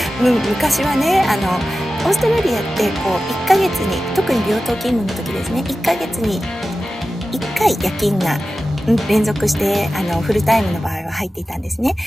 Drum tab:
CC |xxxxxxxx|xxxxxxxx|xxxx----|--------|
HH |--------|--------|--------|o-o-o-o-|
SD |--o---o-|--o---o-|--o-o-oo|--o---o-|
BD |o--oo--o|o--oo--o|---oo---|oo--oo--|

CC |--------|--------|--------|
HH |o-o-o-o-|o-o-o-o-|o-o-o-o-|
SD |--o---o-|--o---o-|--o---o-|
BD |oo--oo--|oo--oo--|oo--oo--|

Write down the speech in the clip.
うん、昔はね、あの、オーストラリアって、こう、1ヶ月に、特に病棟勤務の時ですね、1ヶ月に 1回夜勤が うん、連続して、あの、フルタイムの場合は入っていたんですね。